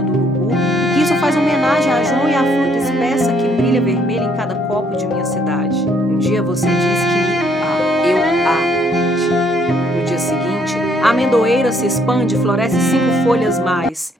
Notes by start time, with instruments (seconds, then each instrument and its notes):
Already playing: ambient pad C3 G3 D#4, handpan G5
0.14 handpan C3 G4
0.35 handpan C5
0.52 handpan F3 F4 G5, ambient pad F3 G#4 C5, cello F4
0.91 handpan G5
1.11 handpan G5
1.28 cello D#4
1.50 handpan G5
1.67 handpan C5
1.88 handpan G5
2.05 cello C#4, handpan F5 G5
2.26 handpan G5
2.65 handpan F4
2.82 handpan F3 G5, cello C4
3.20 handpan F3 F5, cello A#3
3.58 ambient pad C3 G3 D#4, handpan C3 C4 D#5
3.97 handpan G5
4.18 handpan D#5 F5
4.55 handpan F5
4.72 handpan G4
4.93 handpan C#5
5.11 handpan C5 G5
5.32 handpan G5
5.71 handpan C4
5.87 handpan C3 D#5
6.25 handpan C3 C5
6.63 handpan F3 F4 G5, ambient pad F3 C4 G#4, cello F4
7.01 handpan G5
7.22 handpan G5
7.40 cello D#4
7.61 handpan G5
7.80 handpan C5
7.99 handpan G5
8.16 cello F4, handpan F5 G5
8.37 handpan G5
8.75 handpan F4
8.92 handpan F3 G5, cello F4
9.30 handpan F3 F5
9.68 handpan C3 C4 D#5, ambient pad C3 G3 D#4, cello D#4
10.07 handpan G5
10.28 handpan D#5 F5
10.83 handpan G4
11.04 handpan C#5
11.21 handpan C5 G5
11.41 handpan G5
11.79 handpan C4
11.95 handpan C3 D#5
12.34 handpan C3 C5
12.72 ambient pad F3 C4 G#4, handpan F3 F4, cello C4
12.93 handpan G5
13.09 handpan F5
13.30 handpan C5
13.47 handpan F4 F5
13.84 handpan C4 F5 G5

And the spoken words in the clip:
do urubu e que isso faz homenagem a João e à fruta espessa que brilha vermelha em cada copo de minha cidade. Um dia você diz que me há, eu a-te. No dia seguinte, a amendoeira se expande e floresce cinco folhas mais.